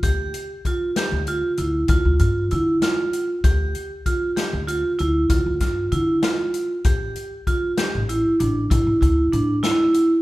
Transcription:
<<
  \new Staff \with { instrumentName = "Vibraphone" } { \time 11/8 \key d \minor \tempo 4 = 97 g'4 f'8 g'8 f'8 e'8 f'8 f'8 e'8 f'4 | g'4 f'8 g'8 f'8 e'8 f'8 f'8 e'8 f'4 | g'4 f'8 g'8 e'8 d'8 e'8 e'8 d'8 e'4 | }
  \new Staff \with { instrumentName = "Upright bass" } { \clef bass \time 11/8 \key d \minor d,8 r4 r16 d,8 r16 d,8 d,16 d,16 g,8 d8 r4 | d,8 r4 r16 d,8 r16 d,8 d,16 d,16 g,8 d8 r4 | a,,8 r4 r16 a,,8 r16 a,,8 a,,16 a,,16 d,8 a,8 r4 | }
  \new DrumStaff \with { instrumentName = "Drums" } \drummode { \time 11/8 <hh bd>8 hh8 <hh bd>8 <hh sn>8 hh8 hh8 <hh bd>8 <hh bd>8 hh8 <hh sn>8 hh8 | <hh bd>8 hh8 <hh bd>8 <hh sn>8 hh8 hh8 <hh bd>8 <hh bd sn>8 hh8 <hh sn>8 hh8 | <hh bd>8 hh8 <hh bd>8 <hh sn>8 hh8 hh8 <hh bd>8 <hh bd>8 hh8 <hh sn>8 hh8 | }
>>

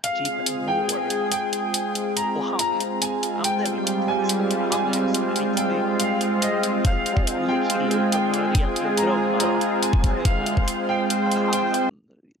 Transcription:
<<
  \new Staff \with { instrumentName = "Grand piano" } { \time 4/4 \key f \minor \tempo 4 = 141 f''4. g''4. g''4~ | g''4 bes''8 r8 bes''8 r8 aes''8 r8 | g''4. aes''4. aes''4~ | aes''4 g''8 r8 f''8 r8 ees''8 r8 |
f''4. g''4. g''4~ | g''4 bes''8 r8 bes''8 r8 aes''8 r8 | f''4. g''4. g''4 | }
  \new Staff \with { instrumentName = "Analog synth pad" } { \time 4/4 \key f \minor << { aes'1~ | aes'1 | g1~ | g1 |
aes'1~ | aes'1 | c''1 | } \\ { <aes c' f'>1~ | <aes c' f'>1~ | <aes c' f'>1~ | <aes c' f'>1~ |
<aes c' f'>1~ | <aes c' f'>1~ | <aes c' f'>1 | } >> }
  \new DrumStaff \with { instrumentName = "Drums" } \drummode { \time 4/4 hh8 hh8 hh4 hh8 hh8 hh8 hh8 | hh8 hh8 hh4 hh8 hh8 hh8 hh8 | hh8 hh8 hh4 hh8 hh8 hh8 hh8 | hh8 hh8 hh4 hh8 hh8 hh8 hh8 |
<hh bd>8 hh16 bd16 hh4 hh8 hh8 hh8 hh8 | <hh bd>8 hh8 hh4 hh8 hh8 hh16 bd16 <hh bd>8 | <hh bd>8 hh16 bd16 hh4 hh8 hh8 hh8 hh8 | }
>>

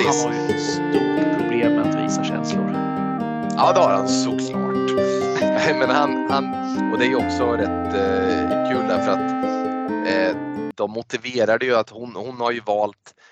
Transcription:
<<
  \new Staff \with { instrumentName = "Clarinet" } { \time 4/4 \key c \dorian \tempo 4 = 67 d'2 c'8 bes8 c'8 bes8 | c'8 r8 g'4 ees'4 c'8 ees'8 | d'8 c'2~ c'8 ees'8 d'8 | }
  \new Staff \with { instrumentName = "Nylon-string guitar" } { \time 4/4 \key c \dorian << { bes'8 a'8 g'16 ees'16 f'16 d'16 ees'4. r8 | ees''4. d''16 f''16 ees''4 g''4 | f''4. ees''16 c''16 d''8 c''4 r8 | } \\ { d16 f16 bes16 f16 bes16 f16 bes16 f16 ees16 g16 bes16 g16 bes16 g16 bes16 g16 | c16 g'16 c'16 g'16 g16 c'16 g16 c'16 g16 g'16 c'16 g'16 g16 c'16 g16 c'16 | f,16 a'16 ees'16 a'16 a16 ees'16 c16 a16 c16 a'16 ees'16 a'16 a16 ees'16 c16 a16 | } >> }
>>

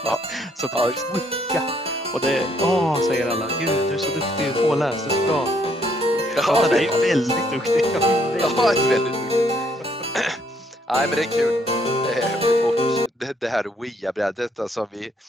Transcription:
<<
  \new Staff \with { instrumentName = "Harpsichord" } { \time 3/4 \key d \minor \tempo 4 = 83 << { e''16 f''8 e''16 d''16 c''8 b'16 a'4 | a'4 bes'16 c''16 d''16 e''16 d''8 cis''8~ | cis''4 a'8 g'8 a'16 bes'16 c''16 d''16 | \key f \major g''8 f''4. e''8 d''8 |
e''2~ e''8 r8 | f''4 c''4 d''4 | } \\ { e'4 d'8 b8 c'16 d'16 e'16 f'16 | f'8 e'4. d'8 e'16 d'16 | cis'4 e'4 f'4 | bes'4 a'4 g'4 |
e'2~ e'8 r8 | r2. | } >> }
  \new Staff \with { instrumentName = "Harpsichord" } { \clef bass \time 3/4 \key d \minor << { r2. | r2. | r2. | \key f \major d'4 c'8 bes16 a16 g8 f16 a16 |
g8 a16 bes16 c'8 d'16 e'4~ e'16 | f16 a16 bes8 a8. g16 bes8. bes16 | } \\ { r2. | d,16 f,16 g,8 f,8. e,16 g,8. g,16 | a,16 bes,8 a,16 g,16 f,8 e,16 d,4 | f,16 a,16 bes,8 a,8. g,16 bes,8. bes,16 |
c2~ c8 r8 | a,4 bes,16 c16 d16 e16 d8 c8 | } >> }
>>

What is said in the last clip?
Ja. Så att Ouija. Och det, åh, säger alla, gud du är så duktig och påläst, du är så bra. Ja, han är väldigt duktig. Han är väldigt ja, duktig. väldigt duktig. Nej, men det är kul. Eh, och det, det här Wia-brädet, alltså vi,